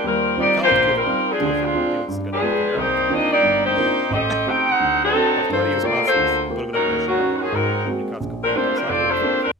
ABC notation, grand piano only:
X:1
M:4/4
L:1/8
Q:"Swing" 1/4=176
K:Bb
V:1 name="Grand piano"
[E,,G,]2 [G,CEF] z B,,,2 [G,CEF] z | [D,,D,]2 [CDF] z G,,2 [_A,=B,FG] z | C,,2 [B,CDEF] z [G,,,G,,]2 [B,CDEF] z | A,,,2 [A,CG] z D,,2 [CDE^F] z |
G,,2 [A,B,FG] z D,,2 [A,B,FG] z | E,,2 [_DE_G] z _A,,2 [_A,B,CG] z | B,,,2 [A,B,CDG] z F,,,2 [A,B,CDG] z |]